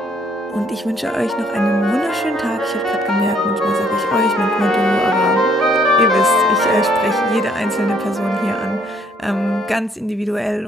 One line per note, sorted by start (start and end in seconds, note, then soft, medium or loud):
0.00 0.51 F2 medium
0.00 0.53 C4 medium
0.00 0.51 F4 medium
0.00 0.51 C5 medium
0.00 0.52 G#5 medium
0.51 1.04 F2 medium
0.51 0.78 A3 medium
0.51 0.78 F4 soft
0.51 0.64 C5 medium
0.51 0.78 A5 soft
1.03 2.09 A#2 medium
1.03 2.04 C#4 medium
1.03 1.32 F4 medium
1.03 1.09 F5 loud
1.29 1.55 A#4 medium
1.29 1.35 A#5 medium
1.54 1.68 G#4 medium
1.54 2.08 C#5 medium
1.54 1.79 G#5 loud
1.80 2.07 F#4 medium
1.80 2.05 F#5 loud
2.06 2.60 A2 medium
2.06 2.59 D#4 medium
2.06 2.20 F4 medium
2.06 2.56 C5 medium
2.06 2.32 F5 loud
2.33 2.45 D#4 medium
2.33 2.39 D#5 medium
2.57 3.12 A#2 medium
2.57 3.11 C#4 medium
2.57 2.83 C#4 medium
2.57 3.08 A#4 medium
2.57 2.63 C#5 medium
2.83 2.96 F#4 medium
2.83 3.10 F#5 loud
3.08 4.10 D#2 medium
3.08 4.11 F#3 medium
3.08 3.20 A#4 loud
3.08 4.58 A#4 medium
3.08 3.34 A#5 loud
3.34 3.46 D#5 medium
3.34 3.59 D#6 loud
3.60 3.88 C#5 loud
3.60 3.84 C#6 loud
3.86 4.13 C5 loud
3.86 4.10 C6 loud
4.11 4.63 D2 medium
4.11 4.62 G#3 medium
4.11 4.39 A#4 loud
4.11 4.36 A#5 loud
4.36 4.63 G#4 loud
4.36 4.63 G#5 loud
4.61 5.12 D#2 medium
4.61 5.12 A#3 medium
4.61 5.15 F#4 loud
4.61 5.10 C5 medium
4.61 5.13 F#5 loud
5.10 6.09 D#2 medium
5.10 5.60 C4 medium
5.10 5.60 A#4 loud
5.10 5.35 A#4 loud
5.10 5.38 A#5 loud
5.36 5.62 C5 loud
5.36 5.61 C6 loud
5.61 5.86 C4 medium
5.61 5.84 D#5 loud
5.61 6.13 G5 loud
5.61 5.67 D#6 loud
5.84 6.10 A#3 medium
5.84 6.09 D5 loud
5.84 6.10 D6 loud
6.10 7.12 F2 loud
6.10 7.09 A3 medium
6.10 6.59 C5 loud
6.10 6.39 F5 medium
6.10 6.60 C6 loud
6.37 6.61 D#5 medium
6.59 6.71 A#4 loud
6.59 7.13 D5 loud
6.59 6.86 A#5 loud
6.85 7.11 A4 medium
6.85 7.13 A5 loud
7.10 7.44 G2 medium
7.10 7.43 A#3 medium
7.10 7.39 G4 medium
7.10 7.48 C5 medium
7.10 7.35 G5 loud
7.36 7.63 C5 medium
7.36 7.42 C6 loud
7.62 8.18 D#2 medium
7.62 8.18 C4 medium
7.62 7.90 A#4 medium
7.62 7.97 A#4 medium
7.62 7.69 A#5 medium
7.89 8.15 G4 medium
7.89 7.95 G5 medium
8.16 8.69 F2 medium
8.16 8.70 A#3 medium
8.16 8.96 F4 medium
8.16 8.94 D5 medium
8.16 8.97 F5 medium
8.70 8.82 F2 medium
8.70 8.97 A3 medium
9.23 9.77 F2 medium
9.23 9.77 F3 medium
9.23 9.77 F4 medium
9.23 9.77 F5 medium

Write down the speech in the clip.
Und ich wünsche euch noch einen wunderschönen Tag. Ich habe gerade gemerkt, manchmal sage ich euch, manchmal du, aber ihr wisst, ich äh, spreche jede einzelne Person hier an, ähm, ganz individuell.